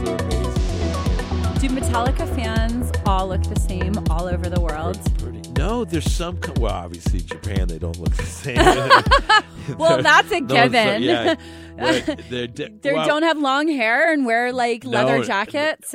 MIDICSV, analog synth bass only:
0, 0, Header, 1, 2, 480
1, 0, Start_track
1, 0, Tempo, 500000
1, 539, Time_signature, 4, 2, 24, 8
1, 13709, End_track
2, 0, Start_track
2, 0, Title_t, "Analog synth bass"
2, 0, Program_c, 0, 38
2, 299, Note_on_c, 0, 35, 88
2, 503, Note_off_c, 0, 35, 0
2, 779, Note_on_c, 0, 40, 93
2, 983, Note_off_c, 0, 40, 0
2, 1259, Note_on_c, 0, 40, 87
2, 1462, Note_off_c, 0, 40, 0
2, 1739, Note_on_c, 0, 40, 83
2, 1943, Note_off_c, 0, 40, 0
2, 2219, Note_on_c, 0, 40, 84
2, 2423, Note_off_c, 0, 40, 0
2, 2699, Note_on_c, 0, 40, 99
2, 2903, Note_off_c, 0, 40, 0
2, 3179, Note_on_c, 0, 40, 84
2, 3383, Note_off_c, 0, 40, 0
2, 3659, Note_on_c, 0, 40, 84
2, 3863, Note_off_c, 0, 40, 0
2, 4139, Note_on_c, 0, 40, 83
2, 4342, Note_off_c, 0, 40, 0
2, 13709, End_track
0, 0, End_of_file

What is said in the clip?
They're amazing and and Do Metallica fans all look the same all over the world? pretty. No, there's some. co- Well, obviously Japan they don't look the same. Well, that's a no, it's- uh, given. yeah, but they're de- They well, don't have long hair and wear like leather No, jackets